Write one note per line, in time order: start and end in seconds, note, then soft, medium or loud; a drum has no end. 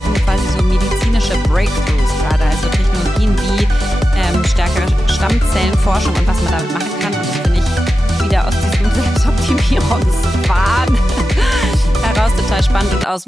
0.00 7.41 D3 medium
0.00 0.56 F#3 medium
0.00 3.98 B3 medium
0.00 0.24 D4 medium
0.00 0.56 F#4 medium
0.00 0.24 B4 loud
0.00 3.98 B4 medium
0.00 0.24 B5 medium
0.06 0.15 B1 medium
0.06 0.12 E3 loud
0.06 closed hi-hat soft
0.16 0.20 F#2 loud
0.16 kick loud
0.16 clap loud
0.16 closed hi-hat medium
0.27 0.36 B1 medium
0.27 0.37 B2 medium
0.27 0.56 D4 medium
0.27 0.56 B4 loud
0.27 0.56 B5 loud
0.27 closed hi-hat soft
0.38 0.47 B1 medium
0.38 0.42 B3 medium
0.38 open hi-hat loud
0.48 0.57 B1 medium
0.48 0.55 D3 medium
0.48 closed hi-hat soft
0.59 3.99 G3 medium
0.59 0.66 G3 medium
0.59 3.99 G4 medium
0.59 0.88 B4 medium
0.59 0.88 D5 loud
0.59 0.88 D6 loud
0.59 kick loud
0.59 closed hi-hat medium
0.70 0.79 G1 medium
0.70 0.80 B3 medium
0.70 closed hi-hat soft
0.81 0.90 G1 loud
0.81 0.87 G3 medium
0.81 open hi-hat loud
0.91 1.00 G1 loud
0.91 0.98 G4 loud
0.91 1.30 G4 medium
0.91 1.30 B4 loud
0.91 1.30 B5 loud
0.91 closed hi-hat soft
1.02 1.12 G3 medium
1.02 kick loud
1.02 clap loud
1.02 closed hi-hat medium
1.13 1.22 G1 medium
1.13 1.22 D4 loud
1.13 closed hi-hat soft
1.23 1.32 G1 loud
1.23 1.30 G3 medium
1.23 open hi-hat loud
1.34 1.43 G1 medium
1.34 1.44 B3 medium
1.34 1.63 G4 medium
1.34 1.63 B4 medium
1.34 1.63 B5 loud
1.34 closed hi-hat soft
1.45 1.51 G3 medium
1.45 kick loud
1.45 closed hi-hat medium
1.55 1.65 G2 medium
1.55 1.62 G4 loud
1.55 closed hi-hat soft
1.66 1.75 G1 loud
1.66 1.76 G3 medium
1.66 1.95 B4 medium
1.66 1.95 D5 medium
1.66 1.95 D6 loud
1.66 open hi-hat loud
1.77 1.86 G1 medium
1.77 1.87 D4 loud
1.77 closed hi-hat soft
1.88 1.94 G3 medium
1.88 kick loud
1.88 clap loud
1.88 closed hi-hat medium
1.98 2.07 G1 medium
1.98 2.08 B3 medium
1.98 2.27 G4 medium
1.98 2.27 B4 loud
1.98 2.27 B5 loud
1.98 closed hi-hat soft
2.09 2.18 G1 loud
2.09 2.16 G3 medium
2.09 open hi-hat medium
2.20 2.29 G1 loud
2.20 2.26 G4 loud
2.20 closed hi-hat soft
2.30 2.40 G3 medium
2.30 2.59 B4 medium
2.30 2.59 G5 loud
2.30 2.59 G6 loud
2.30 kick loud
2.30 closed hi-hat medium
2.41 2.50 G1 medium
2.41 2.51 D4 loud
2.41 closed hi-hat soft
2.52 2.61 G1 loud
2.52 2.58 G3 medium
2.52 open hi-hat loud
2.63 2.72 G1 medium
2.63 2.73 B3 medium
2.63 3.01 D5 medium
2.63 3.01 F#5 loud
2.63 3.01 F#6 loud
2.63 closed hi-hat soft
2.73 2.80 G3 medium
2.73 kick loud
2.73 clap loud
2.73 closed hi-hat medium
2.84 2.93 G1 medium
2.84 2.91 G4 loud
2.84 closed hi-hat soft
2.95 3.04 G1 loud
2.95 3.05 G3 medium
2.95 open hi-hat medium
3.05 3.14 G1 medium
3.05 3.15 D4 loud
3.05 3.34 G4 medium
3.05 3.34 E5 loud
3.05 3.34 E6 loud
3.05 closed hi-hat soft
3.16 3.23 G3 medium
3.16 kick loud
3.16 closed hi-hat medium
3.27 3.36 G2 medium
3.27 3.37 B3 medium
3.27 closed hi-hat soft
3.37 3.47 G1 loud
3.37 3.44 G3 medium
3.37 3.67 B4 medium
3.37 3.67 G5 loud
3.37 3.66 G6 loud
3.37 open hi-hat loud
3.48 3.57 G1 medium
3.48 3.55 G4 loud
3.48 closed hi-hat soft
3.59 3.69 G3 medium
3.59 kick loud
3.59 clap loud
3.59 closed hi-hat medium
3.70 3.79 G1 medium
3.70 3.80 D4 loud
3.70 3.99 D5 medium
3.70 3.99 F#5 loud
3.70 3.99 F#6 loud
3.70 closed hi-hat soft
3.80 3.89 G1 medium
3.80 3.87 G3 medium
3.80 open hi-hat medium
3.91 4.00 G1 medium
3.91 4.01 B3 medium
3.91 closed hi-hat soft
4.02 4.09 D3 medium
4.02 7.41 F#3 medium
4.02 7.41 A3 medium
4.02 7.41 F#4 medium
4.02 7.41 A4 medium
4.02 4.31 D5 medium
4.02 4.31 F#5 loud
4.02 4.31 F#6 loud
4.02 kick loud
4.02 closed hi-hat medium
4.13 4.22 D2 medium
4.13 4.19 D4 loud
4.13 closed hi-hat soft
4.23 4.32 D2 loud
4.23 4.33 D3 medium
4.23 open hi-hat loud
4.34 4.43 D2 loud
4.34 4.44 A3 loud
4.34 4.73 C5 medium
4.34 4.73 E5 loud
4.34 4.73 E6 medium
4.34 closed hi-hat soft
4.45 kick loud
4.45 clap loud
4.45 closed hi-hat medium
4.55 4.64 D2 medium
4.55 4.65 F#3 medium
4.55 closed hi-hat soft
4.66 4.75 D2 loud
4.66 4.73 D3 medium
4.66 open hi-hat medium
4.77 4.86 D2 medium
4.77 4.83 D4 loud
4.77 5.06 F#4 medium
4.77 5.06 D5 loud
4.77 5.06 D6 loud
4.77 closed hi-hat soft
4.88 4.98 D3 medium
4.88 kick loud
4.88 closed hi-hat medium
4.98 5.07 D1 medium
4.98 5.08 A3 loud
4.98 closed hi-hat soft
5.09 5.18 D2 loud
5.09 5.16 D3 medium
5.09 5.38 D5 medium
5.09 5.38 F#5 loud
5.09 5.38 F#6 loud
5.09 open hi-hat loud
5.20 5.29 D2 loud
5.20 5.30 F#3 medium
5.20 closed hi-hat soft
5.30 5.37 D3 medium
5.30 kick loud
5.30 clap loud
5.30 closed hi-hat medium
5.41 5.50 D2 medium
5.41 5.48 D4 loud
5.41 5.70 C5 medium
5.41 5.70 E5 loud
5.41 5.70 E6 loud
5.41 closed hi-hat soft
5.52 5.61 D2 loud
5.52 5.62 D3 medium
5.52 open hi-hat medium
5.63 5.72 D2 medium
5.63 5.73 A3 loud
5.63 closed hi-hat soft
5.73 5.80 D3 medium
5.73 6.02 F#4 medium
5.73 6.02 D5 loud
5.73 6.02 D6 loud
5.73 kick loud
5.73 closed hi-hat medium
5.84 5.93 D2 medium
5.84 5.94 F#3 medium
5.84 closed hi-hat soft
5.95 6.04 D2 loud
5.95 6.01 D3 medium
5.95 open hi-hat loud
6.05 6.14 D2 loud
6.05 6.12 D4 loud
6.05 6.44 A4 medium
6.05 6.44 C5 loud
6.05 6.44 C6 loud
6.05 closed hi-hat soft
6.16 kick loud
6.16 clap loud
6.16 closed hi-hat medium
6.27 6.36 D2 medium
6.27 6.37 A3 loud
6.27 closed hi-hat soft
6.37 6.47 D2 medium
6.37 6.44 D3 medium
6.37 open hi-hat medium
6.48 6.57 D2 medium
6.48 6.58 F#3 medium
6.48 6.77 F#4 medium
6.48 6.77 A4 loud
6.48 6.77 A5 loud
6.48 closed hi-hat soft
6.59 6.66 D3 medium
6.59 closed hi-hat medium
6.70 6.76 D4 loud
6.70 closed hi-hat soft
6.80 6.90 D3 medium
6.80 7.09 D4 medium
6.80 7.09 F#4 loud
6.80 7.09 F#5 loud
6.80 open hi-hat loud
6.91 6.95 A3 medium
6.91 closed hi-hat soft
7.02 7.06 E3 medium
7.02 clap loud
7.02 closed hi-hat medium
7.12 7.19 A2 medium
7.12 7.41 D4 medium
7.12 7.41 F#4 loud
7.12 7.41 F#5 loud
7.12 closed hi-hat soft
7.23 7.30 C3 loud
7.23 open hi-hat medium
7.34 7.38 D3 medium
7.34 clap medium
7.34 closed hi-hat soft
7.45 10.84 E3 medium
7.45 7.51 E3 medium
7.45 10.84 G3 medium
7.45 13.04 B3 medium
7.45 10.84 G4 medium
7.45 13.04 B4 medium
7.45 7.74 E5 medium
7.45 7.74 G5 loud
7.45 7.73 G6 loud
7.45 kick loud
7.45 closed hi-hat medium
7.45 ride medium
7.55 7.64 E2 medium
7.55 7.62 E4 loud
7.55 closed hi-hat soft
7.66 7.75 E2 loud
7.66 7.76 E3 medium
7.66 open hi-hat loud
7.66 ride medium
7.77 7.86 E2 medium
7.77 7.87 B3 loud
7.77 8.15 D5 medium
7.77 8.15 F#5 loud
7.77 8.15 F#6 medium
7.77 closed hi-hat soft
7.87 7.94 E3 medium
7.87 kick loud
7.87 clap loud
7.87 closed hi-hat medium
7.87 ride medium
7.98 8.07 E2 medium
7.98 8.08 A3 medium
7.98 closed hi-hat soft
8.09 8.18 E2 loud
8.09 8.16 E3 medium
8.09 open hi-hat loud
8.09 ride medium
8.20 8.29 E2 medium
8.20 8.26 E4 loud
8.20 8.49 G4 medium
8.20 8.49 E5 loud
8.20 8.49 E6 loud
8.20 closed hi-hat soft
8.30 8.40 E3 medium
8.30 kick loud
8.30 closed hi-hat medium
8.30 ride medium
8.41 8.50 E1 medium
8.41 8.51 B3 loud
8.41 closed hi-hat soft
8.52 8.61 E2 medium
8.52 8.59 E3 medium
8.52 8.81 E5 medium
8.52 8.81 G5 loud
8.52 8.81 G6 loud
8.52 open hi-hat loud
8.52 ride medium
8.63 8.72 E2 medium
8.63 8.73 A3 medium
8.63 closed hi-hat soft
8.73 8.80 E3 medium
8.73 kick loud
8.73 clap loud
8.73 closed hi-hat medium
8.73 ride medium
8.84 8.93 E2 medium
8.84 8.91 E4 loud
8.84 9.13 D5 medium
8.84 9.13 F#5 loud
8.84 9.13 F#6 loud
8.84 closed hi-hat soft
8.95 9.04 E2 medium
8.95 9.05 E3 medium
8.95 open hi-hat medium
8.95 ride medium
9.05 9.14 E2 medium
9.05 9.15 B3 loud
9.05 closed hi-hat soft
9.16 9.23 E3 medium
9.16 9.45 G4 medium
9.16 9.45 E5 loud
9.16 9.45 E6 loud
9.16 kick loud
9.16 closed hi-hat medium
9.16 ride medium
9.27 9.36 E2 medium
9.27 9.37 A3 medium
9.27 closed hi-hat soft
9.38 9.47 E2 loud
9.38 9.44 E3 medium
9.38 open hi-hat loud
9.38 ride medium
9.48 9.57 E2 medium
9.48 9.55 E4 loud
9.48 9.87 B4 medium
9.48 9.87 D5 loud
9.48 9.87 D6 medium
9.48 closed hi-hat soft
9.59 9.69 E3 medium
9.59 kick loud
9.59 clap loud
9.59 closed hi-hat medium
9.59 ride medium
9.70 9.79 E2 medium
9.70 9.80 B3 loud
9.70 closed hi-hat soft
9.80 9.89 E2 loud
9.80 9.87 E3 medium
9.80 open hi-hat loud
9.80 ride medium
9.91 10.00 E2 medium
9.91 10.01 A3 medium
9.91 10.20 G4 medium
9.91 10.20 B4 loud
9.91 10.20 B5 loud
9.91 closed hi-hat soft
10.02 10.09 E3 medium
10.02 kick loud
10.02 closed hi-hat medium
10.02 ride medium
10.13 10.22 E1 medium
10.13 10.19 E4 loud
10.13 closed hi-hat soft
10.23 10.32 E2 loud
10.23 10.33 E3 medium
10.23 10.52 G4 medium
10.23 10.52 E5 medium
10.23 10.52 E6 medium
10.23 open hi-hat loud
10.23 ride medium
10.34 10.43 E2 medium
10.34 10.44 B3 loud
10.34 closed hi-hat soft
10.45 10.51 E3 medium
10.45 kick loud
10.45 clap loud
10.45 closed hi-hat medium
10.45 ride medium
10.55 10.64 E2 medium
10.55 10.65 A3 medium
10.55 10.84 B4 medium
10.55 10.84 D5 loud
10.55 10.84 D6 loud
10.55 closed hi-hat soft
10.66 10.75 E2 medium
10.66 10.73 E3 medium
10.66 open hi-hat medium
10.66 ride medium
10.77 10.86 E2 loud
10.77 10.84 E4 loud
10.77 closed hi-hat soft
10.87 13.04 D3 medium
10.87 13.04 F#3 medium
10.87 13.04 F#4 medium
10.87 11.16 B4 medium
10.87 11.16 D5 loud
10.87 11.16 D6 loud
10.87 kick loud
10.87 closed hi-hat medium
10.87 ride medium
10.98 11.07 B1 medium
10.98 11.08 F#3 loud
10.98 closed hi-hat soft
11.09 11.18 B1 loud
11.09 11.16 B2 medium
11.09 open hi-hat loud
11.09 ride medium
11.20 11.29 B1 medium
11.20 11.30 E3 medium
11.20 11.58 D4 medium
11.20 11.58 B4 loud
11.20 11.58 B5 medium
11.20 closed hi-hat soft
11.30 11.37 B2 medium
11.30 kick loud
11.30 clap loud
11.30 closed hi-hat medium
11.30 ride medium
11.41 11.50 B1 medium
11.41 11.48 B3 loud
11.41 closed hi-hat soft
11.52 11.61 B1 loud
11.52 11.62 B2 medium
11.52 open hi-hat loud
11.52 ride medium
11.62 11.72 B1 loud
11.62 11.73 F#3 loud
11.62 11.91 D4 medium
11.62 11.91 B4 medium
11.62 11.91 B5 loud
11.62 closed hi-hat soft
11.73 11.80 B2 medium
11.73 kick loud
11.73 closed hi-hat medium
11.73 ride medium
11.84 11.93 F#1 medium
11.84 11.94 E3 medium
11.84 closed hi-hat soft
11.95 12.04 B1 loud
11.95 12.01 B2 medium
11.95 12.24 B4 medium
11.95 12.24 D5 loud
11.95 12.24 D6 loud
11.95 open hi-hat loud
11.95 ride medium
12.06 12.15 B1 medium
12.06 12.12 B3 loud
12.06 closed hi-hat soft
12.16 12.26 B2 medium
12.16 kick loud
12.16 clap loud
12.16 closed hi-hat medium
12.16 ride medium
12.27 12.36 B1 medium
12.27 12.37 F#3 loud
12.27 12.56 D4 medium
12.27 12.56 B4 loud
12.27 12.56 B5 loud
12.27 closed hi-hat soft
12.38 12.47 B1 loud
12.38 12.44 B2 medium
12.38 open hi-hat loud
12.38 ride medium
12.48 12.57 B1 medium
12.48 12.58 E3 medium
12.48 closed hi-hat soft
12.59 12.66 B2 medium
12.59 12.88 D5 medium
12.59 12.88 F#5 loud
12.59 12.88 F#6 loud
12.59 kick loud
12.59 closed hi-hat medium
12.59 ride medium
12.70 12.79 B1 medium
12.70 12.76 B3 loud
12.70 closed hi-hat soft
12.81 12.90 B1 loud
12.81 12.90 B2 medium
12.81 open hi-hat loud
12.81 ride medium
12.91 13.00 B1 medium
12.91 13.01 F#3 loud
12.91 13.04 B4 medium
12.91 13.04 E5 loud
12.91 13.04 E6 loud
12.91 closed hi-hat soft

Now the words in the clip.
um quasi so medizinische Breakthroughs gerade. Also Technologien wie ähm, stärkere Stammzellenforschung und was man damit machen kann. Und das finde ich wieder aus diesem Selbstoptimierungswahn heraus total spannend und aus